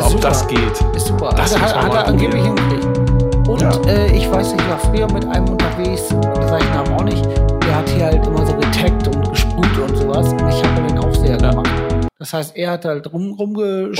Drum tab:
HH |xxxxxxxxxxxxxxxx|xxxxxxxxxxxxxxxx|xxxxxxxxxxxxxxxx|xxxxxxxxxxxxxxxx|
SD |----o-------o---|----o-----------|----o-------o---|----o-------o---|
T1 |----------------|------------o---|----------------|----------------|
T2 |----------------|--------------o-|----------------|----------------|
FT |----------------|---------------o|----------------|----------------|
BD |o-----o---o-----|--------o-o-----|o-----o---o-----|----------o-----|

HH |xxxxxxxxxxxxxxxx|xxxxxxxxxxxxxxxx|
SD |----o-------o---|----o-------o---|
T1 |----------------|----------------|
T2 |----------------|----------------|
FT |----------------|----------------|
BD |o-----o---o-----|--------o-o-----|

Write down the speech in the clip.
Ob super. das geht. Ist super. Das hat er, man hat mal er angeblich hingekriegt. Und Ja. äh, ich weiß, ich war früher mit einem unterwegs, da sage ich den Namen auch nicht, der hat hier halt immer so getaggt und gesprüht und sowas. Und ich habe halt den Aufseher gemacht. Das heißt, er hat halt rum, rumgesprüht.